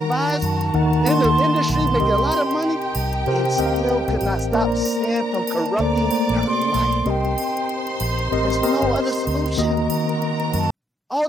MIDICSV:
0, 0, Header, 1, 7, 480
1, 0, Start_track
1, 0, Tempo, 632244
1, 1524, Time_signature, 4, 2, 24, 8
1, 8127, End_track
2, 0, Start_track
2, 0, Title_t, "Flute"
2, 0, Program_c, 0, 73
2, 339, Note_on_c, 0, 81, 97
2, 581, Note_on_c, 0, 82, 93
2, 592, Note_off_c, 0, 81, 0
2, 826, Note_on_c, 0, 84, 110
2, 837, Note_off_c, 0, 82, 0
2, 1295, Note_off_c, 0, 84, 0
2, 1307, Note_on_c, 0, 84, 113
2, 2225, Note_off_c, 0, 84, 0
2, 4178, Note_on_c, 0, 81, 85
2, 4420, Note_on_c, 0, 82, 94
2, 4431, Note_off_c, 0, 81, 0
2, 4891, Note_off_c, 0, 82, 0
2, 4910, Note_on_c, 0, 84, 102
2, 5390, Note_on_c, 0, 79, 84
2, 5401, Note_off_c, 0, 84, 0
2, 6096, Note_off_c, 0, 79, 0
2, 8032, Note_on_c, 0, 81, 97
2, 8127, Note_off_c, 0, 81, 0
2, 8127, End_track
3, 0, Start_track
3, 0, Title_t, "Violin section"
3, 0, Program_c, 1, 48
3, 0, Note_on_c, 1, 70, 88
3, 0, Note_on_c, 1, 82, 89
3, 538, Note_off_c, 1, 70, 0
3, 540, Note_off_c, 1, 82, 0
3, 561, Note_on_c, 1, 81, 83
3, 563, Note_on_c, 1, 57, 77
3, 1503, Note_off_c, 1, 81, 0
3, 1504, Note_off_c, 1, 57, 0
3, 1523, Note_on_c, 1, 67, 90
3, 1527, Note_on_c, 1, 79, 99
3, 3413, Note_off_c, 1, 67, 0
3, 3415, Note_off_c, 1, 79, 0
3, 3441, Note_on_c, 1, 70, 83
3, 3445, Note_on_c, 1, 82, 90
3, 4383, Note_off_c, 1, 70, 0
3, 4385, Note_off_c, 1, 82, 0
3, 4408, Note_on_c, 1, 74, 81
3, 4409, Note_on_c, 1, 86, 92
3, 5346, Note_off_c, 1, 74, 0
3, 5347, Note_off_c, 1, 86, 0
3, 5361, Note_on_c, 1, 84, 99
3, 5366, Note_on_c, 1, 72, 86
3, 7250, Note_off_c, 1, 84, 0
3, 7253, Note_off_c, 1, 72, 0
3, 7270, Note_on_c, 1, 70, 90
3, 7274, Note_on_c, 1, 82, 94
3, 8127, Note_off_c, 1, 70, 0
3, 8127, Note_off_c, 1, 82, 0
3, 8127, End_track
4, 0, Start_track
4, 0, Title_t, "Tine electric piano"
4, 0, Program_c, 2, 4
4, 0, Control_c, 2, 64, 127
4, 0, Note_on_c, 2, 51, 90
4, 0, Note_on_c, 2, 63, 86
4, 0, Note_on_c, 2, 70, 91
4, 0, Note_on_c, 2, 78, 96
4, 194, Note_off_c, 2, 51, 0
4, 195, Note_off_c, 2, 63, 0
4, 197, Note_off_c, 2, 70, 0
4, 198, Note_off_c, 2, 78, 0
4, 559, Note_on_c, 2, 51, 77
4, 561, Note_on_c, 2, 63, 68
4, 564, Note_on_c, 2, 70, 69
4, 568, Note_on_c, 2, 78, 90
4, 721, Note_off_c, 2, 51, 0
4, 722, Note_off_c, 2, 63, 0
4, 724, Note_off_c, 2, 70, 0
4, 725, Note_off_c, 2, 78, 0
4, 800, Note_on_c, 2, 51, 66
4, 803, Note_on_c, 2, 63, 56
4, 808, Note_on_c, 2, 58, 64
4, 808, Note_on_c, 2, 78, 83
4, 1242, Note_off_c, 2, 51, 0
4, 1244, Note_off_c, 2, 63, 0
4, 1246, Note_off_c, 2, 58, 0
4, 1246, Note_off_c, 2, 78, 0
4, 1515, Note_on_c, 2, 60, 73
4, 1517, Note_on_c, 2, 70, 67
4, 1518, Note_on_c, 2, 67, 78
4, 1522, Note_on_c, 2, 75, 86
4, 1535, Control_c, 2, 64, 0
4, 1664, Control_c, 2, 64, 127
4, 2112, Note_off_c, 2, 60, 0
4, 2114, Note_off_c, 2, 67, 0
4, 2114, Note_off_c, 2, 70, 0
4, 2116, Note_off_c, 2, 75, 0
4, 2481, Note_on_c, 2, 60, 86
4, 2483, Note_on_c, 2, 67, 74
4, 2487, Note_on_c, 2, 70, 76
4, 2489, Note_on_c, 2, 72, 96
4, 2642, Note_off_c, 2, 60, 0
4, 2643, Note_off_c, 2, 67, 0
4, 2645, Note_off_c, 2, 70, 0
4, 2646, Note_off_c, 2, 72, 0
4, 2718, Note_on_c, 2, 60, 78
4, 2721, Note_on_c, 2, 67, 77
4, 2723, Note_on_c, 2, 70, 68
4, 2726, Note_on_c, 2, 75, 75
4, 2777, Note_on_c, 2, 77, 86
4, 2782, Note_off_c, 2, 75, 0
4, 3161, Note_off_c, 2, 60, 0
4, 3163, Note_off_c, 2, 67, 0
4, 3164, Note_off_c, 2, 70, 0
4, 3191, Note_off_c, 2, 77, 0
4, 3433, Note_on_c, 2, 58, 92
4, 3437, Note_on_c, 2, 70, 84
4, 3440, Note_on_c, 2, 72, 83
4, 3442, Note_on_c, 2, 74, 98
4, 3452, Control_c, 2, 64, 0
4, 3590, Control_c, 2, 64, 127
4, 4031, Note_off_c, 2, 58, 0
4, 4033, Note_off_c, 2, 70, 0
4, 4035, Note_off_c, 2, 72, 0
4, 4036, Note_off_c, 2, 74, 0
4, 4395, Note_on_c, 2, 58, 73
4, 4397, Note_on_c, 2, 69, 67
4, 4401, Note_on_c, 2, 72, 68
4, 4406, Note_on_c, 2, 74, 90
4, 4559, Note_off_c, 2, 58, 0
4, 4560, Note_off_c, 2, 69, 0
4, 4562, Note_off_c, 2, 72, 0
4, 4564, Note_off_c, 2, 74, 0
4, 4637, Note_on_c, 2, 57, 64
4, 4638, Note_on_c, 2, 58, 71
4, 4638, Note_on_c, 2, 72, 59
4, 4643, Note_on_c, 2, 74, 69
4, 5081, Note_off_c, 2, 57, 0
4, 5081, Note_off_c, 2, 58, 0
4, 5081, Note_off_c, 2, 72, 0
4, 5084, Note_off_c, 2, 74, 0
4, 5356, Note_on_c, 2, 60, 75
4, 5360, Note_on_c, 2, 67, 76
4, 5362, Note_on_c, 2, 70, 69
4, 5366, Note_on_c, 2, 75, 80
4, 5374, Control_c, 2, 64, 0
4, 5491, Control_c, 2, 64, 127
4, 5952, Note_off_c, 2, 60, 0
4, 5954, Note_off_c, 2, 67, 0
4, 5955, Note_off_c, 2, 70, 0
4, 5957, Note_off_c, 2, 75, 0
4, 6313, Note_on_c, 2, 60, 91
4, 6317, Note_on_c, 2, 67, 76
4, 6317, Note_on_c, 2, 70, 79
4, 6321, Note_on_c, 2, 75, 97
4, 6477, Note_off_c, 2, 60, 0
4, 6479, Note_off_c, 2, 67, 0
4, 6479, Note_off_c, 2, 70, 0
4, 6481, Note_off_c, 2, 75, 0
4, 6545, Note_on_c, 2, 60, 79
4, 6552, Note_on_c, 2, 67, 72
4, 6552, Note_on_c, 2, 70, 80
4, 6554, Note_on_c, 2, 75, 85
4, 6994, Note_off_c, 2, 60, 0
4, 6997, Note_off_c, 2, 67, 0
4, 6997, Note_off_c, 2, 70, 0
4, 6998, Note_off_c, 2, 75, 0
4, 7268, Note_on_c, 2, 51, 94
4, 7273, Note_on_c, 2, 58, 79
4, 7274, Note_on_c, 2, 66, 83
4, 7278, Note_on_c, 2, 75, 106
4, 7291, Control_c, 2, 64, 0
4, 7426, Control_c, 2, 64, 127
4, 7867, Note_off_c, 2, 51, 0
4, 7870, Note_off_c, 2, 58, 0
4, 7870, Note_off_c, 2, 66, 0
4, 7872, Note_off_c, 2, 75, 0
4, 8127, End_track
5, 0, Start_track
5, 0, Title_t, "String section"
5, 0, Program_c, 3, 48
5, 0, Note_on_c, 3, 51, 72
5, 0, Note_on_c, 3, 66, 84
5, 1503, Note_off_c, 3, 66, 0
5, 1506, Note_off_c, 3, 51, 0
5, 1528, Note_on_c, 3, 48, 71
5, 1529, Note_on_c, 3, 63, 80
5, 3427, Note_off_c, 3, 48, 0
5, 3427, Note_off_c, 3, 63, 0
5, 3446, Note_on_c, 3, 62, 73
5, 3449, Note_on_c, 3, 60, 63
5, 5345, Note_off_c, 3, 62, 0
5, 5347, Note_off_c, 3, 60, 0
5, 5373, Note_on_c, 3, 48, 66
5, 5374, Note_on_c, 3, 60, 67
5, 5377, Note_on_c, 3, 63, 75
5, 7268, Note_off_c, 3, 48, 0
5, 7269, Note_off_c, 3, 63, 0
5, 7282, Note_on_c, 3, 51, 71
5, 7286, Note_on_c, 3, 66, 73
5, 8127, Note_off_c, 3, 51, 0
5, 8127, Note_off_c, 3, 60, 0
5, 8127, Note_off_c, 3, 66, 0
5, 8127, End_track
6, 0, Start_track
6, 0, Title_t, "Fingered electric bass"
6, 0, Program_c, 4, 33
6, 321, Note_on_c, 4, 42, 92
6, 533, Note_off_c, 4, 42, 0
6, 565, Note_on_c, 4, 39, 96
6, 775, Note_off_c, 4, 39, 0
6, 945, Note_on_c, 4, 39, 97
6, 1032, Note_off_c, 4, 39, 0
6, 1287, Note_on_c, 4, 35, 100
6, 1497, Note_off_c, 4, 35, 0
6, 1531, Note_on_c, 4, 36, 109
6, 1739, Note_off_c, 4, 36, 0
6, 2244, Note_on_c, 4, 36, 92
6, 2455, Note_off_c, 4, 36, 0
6, 2482, Note_on_c, 4, 48, 108
6, 2694, Note_off_c, 4, 48, 0
6, 2722, Note_on_c, 4, 38, 65
6, 3056, Note_off_c, 4, 38, 0
6, 3096, Note_on_c, 4, 36, 95
6, 3188, Note_off_c, 4, 36, 0
6, 3199, Note_on_c, 4, 33, 88
6, 3442, Note_off_c, 4, 33, 0
6, 3442, Note_on_c, 4, 34, 105
6, 3653, Note_off_c, 4, 34, 0
6, 4399, Note_on_c, 4, 38, 101
6, 4612, Note_off_c, 4, 38, 0
6, 4782, Note_on_c, 4, 34, 105
6, 4871, Note_off_c, 4, 34, 0
6, 5122, Note_on_c, 4, 35, 92
6, 5333, Note_off_c, 4, 35, 0
6, 5361, Note_on_c, 4, 36, 119
6, 5572, Note_off_c, 4, 36, 0
6, 6079, Note_on_c, 4, 34, 95
6, 6291, Note_off_c, 4, 34, 0
6, 6317, Note_on_c, 4, 33, 97
6, 6530, Note_off_c, 4, 33, 0
6, 6699, Note_on_c, 4, 31, 96
6, 6788, Note_off_c, 4, 31, 0
6, 7039, Note_on_c, 4, 38, 96
6, 7251, Note_off_c, 4, 38, 0
6, 7279, Note_on_c, 4, 39, 119
6, 7491, Note_off_c, 4, 39, 0
6, 8000, Note_on_c, 4, 42, 99
6, 8127, Note_off_c, 4, 42, 0
6, 8127, End_track
7, 0, Start_track
7, 0, Title_t, "Drums"
7, 88, Note_on_c, 9, 80, 50
7, 164, Note_off_c, 9, 80, 0
7, 225, Note_on_c, 9, 80, 54
7, 301, Note_off_c, 9, 80, 0
7, 322, Note_on_c, 9, 81, 65
7, 397, Note_off_c, 9, 81, 0
7, 463, Note_on_c, 9, 80, 51
7, 539, Note_off_c, 9, 80, 0
7, 561, Note_on_c, 9, 80, 45
7, 637, Note_off_c, 9, 80, 0
7, 708, Note_on_c, 9, 80, 54
7, 784, Note_off_c, 9, 80, 0
7, 808, Note_on_c, 9, 81, 81
7, 884, Note_off_c, 9, 81, 0
7, 943, Note_on_c, 9, 80, 52
7, 1019, Note_off_c, 9, 80, 0
7, 1051, Note_on_c, 9, 80, 45
7, 1127, Note_off_c, 9, 80, 0
7, 1186, Note_on_c, 9, 80, 49
7, 1262, Note_off_c, 9, 80, 0
7, 1280, Note_on_c, 9, 81, 58
7, 1356, Note_off_c, 9, 81, 0
7, 1421, Note_on_c, 9, 80, 45
7, 1497, Note_off_c, 9, 80, 0
7, 1518, Note_on_c, 9, 80, 49
7, 1594, Note_off_c, 9, 80, 0
7, 1658, Note_on_c, 9, 80, 46
7, 1734, Note_off_c, 9, 80, 0
7, 1758, Note_on_c, 9, 81, 66
7, 1834, Note_off_c, 9, 81, 0
7, 1905, Note_on_c, 9, 80, 59
7, 1981, Note_off_c, 9, 80, 0
7, 1993, Note_on_c, 9, 80, 53
7, 2069, Note_off_c, 9, 80, 0
7, 2138, Note_on_c, 9, 80, 45
7, 2214, Note_off_c, 9, 80, 0
7, 2238, Note_on_c, 9, 81, 74
7, 2314, Note_off_c, 9, 81, 0
7, 2375, Note_on_c, 9, 80, 49
7, 2451, Note_off_c, 9, 80, 0
7, 2477, Note_on_c, 9, 80, 47
7, 2552, Note_off_c, 9, 80, 0
7, 2622, Note_on_c, 9, 80, 52
7, 2698, Note_off_c, 9, 80, 0
7, 2719, Note_on_c, 9, 81, 68
7, 2795, Note_off_c, 9, 81, 0
7, 2856, Note_on_c, 9, 80, 50
7, 2932, Note_off_c, 9, 80, 0
7, 2952, Note_on_c, 9, 80, 45
7, 3027, Note_off_c, 9, 80, 0
7, 3098, Note_on_c, 9, 80, 51
7, 3174, Note_off_c, 9, 80, 0
7, 3194, Note_on_c, 9, 81, 57
7, 3270, Note_off_c, 9, 81, 0
7, 3334, Note_on_c, 9, 80, 50
7, 3410, Note_off_c, 9, 80, 0
7, 3443, Note_on_c, 9, 80, 49
7, 3519, Note_off_c, 9, 80, 0
7, 3584, Note_on_c, 9, 80, 47
7, 3660, Note_off_c, 9, 80, 0
7, 3684, Note_on_c, 9, 81, 64
7, 3760, Note_off_c, 9, 81, 0
7, 3824, Note_on_c, 9, 80, 49
7, 3900, Note_off_c, 9, 80, 0
7, 3919, Note_on_c, 9, 80, 51
7, 3995, Note_off_c, 9, 80, 0
7, 4058, Note_on_c, 9, 80, 53
7, 4134, Note_off_c, 9, 80, 0
7, 4156, Note_on_c, 9, 81, 73
7, 4232, Note_off_c, 9, 81, 0
7, 4295, Note_on_c, 9, 80, 44
7, 4370, Note_off_c, 9, 80, 0
7, 4394, Note_on_c, 9, 80, 47
7, 4470, Note_off_c, 9, 80, 0
7, 4537, Note_on_c, 9, 80, 51
7, 4613, Note_off_c, 9, 80, 0
7, 4636, Note_on_c, 9, 81, 70
7, 4712, Note_off_c, 9, 81, 0
7, 4778, Note_on_c, 9, 80, 49
7, 4854, Note_off_c, 9, 80, 0
7, 4883, Note_on_c, 9, 80, 48
7, 4958, Note_off_c, 9, 80, 0
7, 5023, Note_on_c, 9, 80, 53
7, 5099, Note_off_c, 9, 80, 0
7, 5119, Note_on_c, 9, 81, 62
7, 5195, Note_off_c, 9, 81, 0
7, 5257, Note_on_c, 9, 80, 50
7, 5333, Note_off_c, 9, 80, 0
7, 5358, Note_on_c, 9, 80, 56
7, 5434, Note_off_c, 9, 80, 0
7, 5502, Note_on_c, 9, 80, 46
7, 5578, Note_off_c, 9, 80, 0
7, 5602, Note_on_c, 9, 81, 70
7, 5678, Note_off_c, 9, 81, 0
7, 5747, Note_on_c, 9, 80, 54
7, 5823, Note_off_c, 9, 80, 0
7, 5841, Note_on_c, 9, 80, 56
7, 5917, Note_off_c, 9, 80, 0
7, 5974, Note_on_c, 9, 80, 53
7, 6050, Note_off_c, 9, 80, 0
7, 6074, Note_on_c, 9, 81, 75
7, 6149, Note_off_c, 9, 81, 0
7, 6216, Note_on_c, 9, 80, 48
7, 6292, Note_off_c, 9, 80, 0
7, 6323, Note_on_c, 9, 80, 46
7, 6399, Note_off_c, 9, 80, 0
7, 6455, Note_on_c, 9, 80, 50
7, 6531, Note_off_c, 9, 80, 0
7, 6555, Note_on_c, 9, 81, 72
7, 6631, Note_off_c, 9, 81, 0
7, 6697, Note_on_c, 9, 80, 49
7, 6773, Note_off_c, 9, 80, 0
7, 6803, Note_on_c, 9, 80, 47
7, 6879, Note_off_c, 9, 80, 0
7, 6946, Note_on_c, 9, 80, 52
7, 7022, Note_off_c, 9, 80, 0
7, 7038, Note_on_c, 9, 81, 61
7, 7114, Note_off_c, 9, 81, 0
7, 7181, Note_on_c, 9, 80, 52
7, 7256, Note_off_c, 9, 80, 0
7, 7276, Note_on_c, 9, 80, 46
7, 7352, Note_off_c, 9, 80, 0
7, 7419, Note_on_c, 9, 80, 43
7, 7495, Note_off_c, 9, 80, 0
7, 7515, Note_on_c, 9, 81, 66
7, 7591, Note_off_c, 9, 81, 0
7, 7662, Note_on_c, 9, 80, 54
7, 7738, Note_off_c, 9, 80, 0
7, 7758, Note_on_c, 9, 80, 57
7, 7834, Note_off_c, 9, 80, 0
7, 7893, Note_on_c, 9, 80, 50
7, 7969, Note_off_c, 9, 80, 0
7, 7999, Note_on_c, 9, 81, 77
7, 8074, Note_off_c, 9, 81, 0
7, 8127, End_track
0, 0, End_of_file